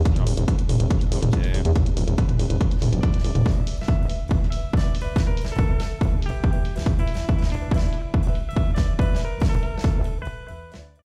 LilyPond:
<<
  \new Staff \with { instrumentName = "Analog synth bass" } { \clef bass \time 4/4 \key d \mixolydian \tempo 4 = 141 r8 e,,16 e,,16 r8 e,,16 e,,16 r8 e,,16 e,,16 r8 e,,16 e,16 | r8 d,,16 e,,16 r8 e,,16 e,,16 r8 e,,16 d,,16 r8 e,,16 e,,16 | r1 | r1 |
r1 | r1 | }
  \new DrumStaff \with { instrumentName = "Drums" } \drummode { \time 4/4 <hh bd>16 <hh toml>16 hho16 hh16 <hh bd>16 hh16 <hho toml>16 hh16 <hh bd>16 hh16 hho16 <hh toml>16 <hh bd>16 hh16 hho16 hh16 | <hh bd toml>16 hh16 hho16 hh16 <hh bd>16 <hh toml>16 hho16 hh16 <hh bd>16 hh16 <hho toml>16 hh16 <hh bd>16 hh16 hho16 <hh toml>16 | bd8 hho8 bd8 hho8 bd8 hho8 bd8 hho8 | bd8 hho8 bd8 hho8 bd8 hho8 bd8 hho8 |
bd8 hho8 bd8 hho8 bd8 hho8 bd8 hho8 | bd8 <hho bd>8 bd8 hho8 bd8 hho8 bd8 hho8 | }
>>